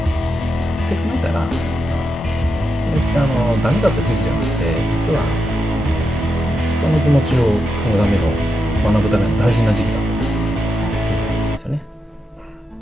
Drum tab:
CC |x---x---x---x---|x---x---x---x---|x---x---x---x---|x---x---x---x---|
SD |---o----o-------|---o----o-------|--------o-------|--------o-------|
BD |o------------o--|o---------------|o------------o--|o---------------|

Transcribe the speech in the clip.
て考えたら、うん、それってあのダメだった時期じゃなくて実はその人の気持ちを汲むための学ぶための大事な時期だった、はい。うん、ですよね。